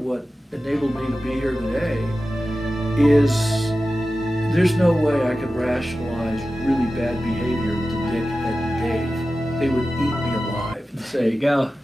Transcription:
0.53 double bass section A1, cello section A2, synth texture E4 A4 E5, violin section C5 E6 A6
0.95 felt piano D6
2.21 violin section D5
3.03 violin section E5, felt piano B5
3.32 violin section A#6
3.87 violin section A5
5.12 felt piano D6
5.54 double bass section E1, cello section E2, synth texture E4 B4 E5, violin section E6 A#6
5.93 violin section G#5
7.20 violin section B5
8.04 violin section G#5
8.85 violin section E5
9.71 violin section B5
10.12 felt piano E5 E6
10.52 double bass section A1, cello section A2, synth texture E4 A4 E5, violin section C6

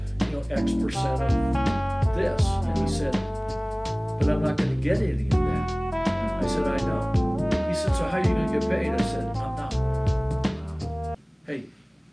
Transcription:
Already playing: upright bass G1
0.07 maracas
0.20 upright bass A#1, snare, closed hi-hat, maracas
0.43 maracas
0.55 tine electric piano G3 A#3 C#4 E4, low conga, maracas, shaker
0.79 maracas
0.93 upright bass C2, trombone G3, closed hi-hat, maracas
1.16 trombone A#3, maracas
1.28 tine electric piano G3 A#3 C#4 E4, kick, closed hi-hat, maracas, shaker
1.53 trombone C#4, high conga, maracas
1.66 upright bass F#1, snare, closed hi-hat, maracas
1.90 maracas
2.02 trombone A3, kick, low conga, shaker, maracas
2.25 maracas
2.39 upright bass F1, trombone G3, kick, closed hi-hat, maracas
2.62 trombone E3, maracas
2.73 tine electric piano E3 A3 D4 G4, closed hi-hat, shaker, maracas
2.91 trombone A#3
2.99 trombone A3, maracas
3.12 upright bass G1, snare, closed hi-hat, maracas
3.35 maracas
3.48 low conga, maracas, shaker
3.71 maracas
3.85 upright bass A1, closed hi-hat, maracas
4.08 maracas
4.21 tine electric piano E3 A3 D4 G4, kick, closed hi-hat, maracas, shaker
4.46 high conga, maracas
4.58 upright bass C2, snare, closed hi-hat, maracas
4.82 maracas
4.94 low conga, shaker, maracas
5.18 maracas
5.30 upright bass E1, tine electric piano E3 A3 D4 F#4, trombone F#4, kick, closed hi-hat, maracas
5.55 maracas
5.68 closed hi-hat, shaker, maracas
5.92 trombone E4, maracas
6.05 upright bass F#1, snare, closed hi-hat, maracas
6.28 maracas
6.40 tine electric piano G3 C4 F4 A4, trombone D4, low conga, maracas, shaker
6.65 maracas
6.78 upright bass A1, trombone C#4, closed hi-hat, maracas
7.01 maracas
7.13 tine electric piano G3 C4 F4 A4, trombone C4, kick, closed hi-hat, maracas, shaker
7.38 trombone D#4, high conga, maracas
7.51 upright bass D#2, snare, closed hi-hat, maracas
7.74 maracas
7.87 trombone C#4, kick, snare, low conga, shaker, maracas
8.10 trombone C4, maracas
8.22 upright bass D2, tine electric piano G3 C4 F4 A4, trombone A3, kick, closed hi-hat, maracas
8.47 maracas
8.61 closed hi-hat, shaker, maracas
8.84 trombone A#3, maracas
8.98 upright bass A1, snare, closed hi-hat, maracas
9.20 maracas
9.34 trombone C4, low conga, maracas, shaker
9.57 maracas
9.71 upright bass C2, trombone A3, closed hi-hat, maracas
9.94 maracas
10.07 kick, closed hi-hat, maracas, shaker
10.31 high conga, maracas
10.44 upright bass D#2, snare, closed hi-hat, maracas
10.68 maracas
10.80 trombone A#3, low conga, shaker, maracas
11.04 maracas

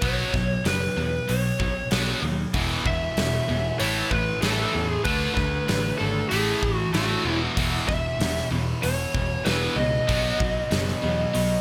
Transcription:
0.01 picked electric bass B1, distorted electric guitar B2 F#3 B3, lead electric guitar C#5, kick, open hi-hat
0.33 picked electric bass B1, distorted electric guitar B2 F#3, kick, snare
0.64 picked electric bass F#1, distorted electric guitar B2 F#3, lead electric guitar B4, snare, open hi-hat
0.96 picked electric bass E2, distorted electric guitar B2 F#3
1.28 picked electric bass B1, distorted electric guitar B2 F#3, lead electric guitar C#5, open hi-hat
1.59 picked electric bass B1, distorted electric guitar B2 F#3, kick
1.91 picked electric bass B1, distorted electric guitar B2 F#3 B3, snare, open hi-hat
2.23 picked electric bass D#2, distorted electric guitar B2 F#3
2.53 picked electric bass E1, distorted electric guitar E2 B2 E3, kick, open hi-hat
2.86 picked electric bass E1, distorted electric guitar E2 B2, lead electric guitar E5, kick
3.17 picked electric bass E1, distorted electric guitar E2 B2 E3, snare, open hi-hat
3.48 picked electric bass E1, distorted electric guitar E2 B2 E3
3.79 picked electric bass A1, distorted electric guitar A2 E3 A3, lead electric guitar C#5, open hi-hat
4.10 picked electric bass A1, distorted electric guitar A2 E3, lead electric guitar B4, kick
4.42 picked electric bass A1, distorted electric guitar A2 E3 A3, lead electric guitar A4, snare, open hi-hat
4.73 picked electric bass E2, distorted electric guitar A2 E3 A3
4.89 lead electric guitar G#4
5.05 picked electric bass D2, distorted electric guitar D3 A3 D4, lead electric guitar B4, kick, open hi-hat
5.35 picked electric bass D2, distorted electric guitar D3 A3, lead electric guitar B4, kick, snare
5.68 picked electric bass A1, distorted electric guitar D3 A3 D4, snare, open hi-hat
5.98 picked electric bass G#1, distorted electric guitar D3 A3 D4, lead electric guitar A4
6.29 picked electric bass A1, distorted electric guitar A2 E3 A3, lead electric guitar G#4, open hi-hat
6.63 picked electric bass A1, distorted electric guitar A2 E3, kick
6.75 lead electric guitar F#4
6.93 picked electric bass A1, distorted electric guitar A2 E3 A3, lead electric guitar F#4, snare, open hi-hat
7.25 picked electric bass E1, distorted electric guitar E2 B2 E3
7.57 picked electric bass E1, distorted electric guitar E2 B2 E3, kick, open hi-hat
7.88 picked electric bass E1, distorted electric guitar E2 B2, lead electric guitar E5, kick, snare
8.20 picked electric bass E1, distorted electric guitar E2 B2 E3, snare, open hi-hat
8.37 snare
8.51 picked electric bass E1, distorted electric guitar E2 B2 E3
8.82 picked electric bass E1, distorted electric guitar E2 B2 E3, lead electric guitar C#5, open hi-hat
9.15 picked electric bass E1, distorted electric guitar E2 B2, kick
9.44 picked electric bass E1, distorted electric guitar E2 B2 E3, lead electric guitar B4, snare, open hi-hat
9.76 picked electric bass C#2, distorted electric guitar E2 B2 E3, lead electric guitar D#5
10.09 picked electric bass B1, distorted electric guitar B2 F#3 B3, kick, open hi-hat
10.40 picked electric bass B1, distorted electric guitar B2 F#3, kick
10.71 picked electric bass F#1, distorted electric guitar B2 F#3 B3, snare, open hi-hat
10.88 snare
11.03 picked electric bass E2, distorted electric guitar B2 F#3 B3
11.34 picked electric bass B1, distorted electric guitar B2 F#3 B3, open hi-hat

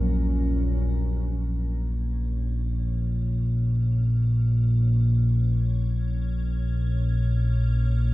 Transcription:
Already playing: synth drone A#1 A#2, analog synth pad F#3 C#4 A#4
1.38 synth drone A#1 A#2, ambient pad C#4 C#5

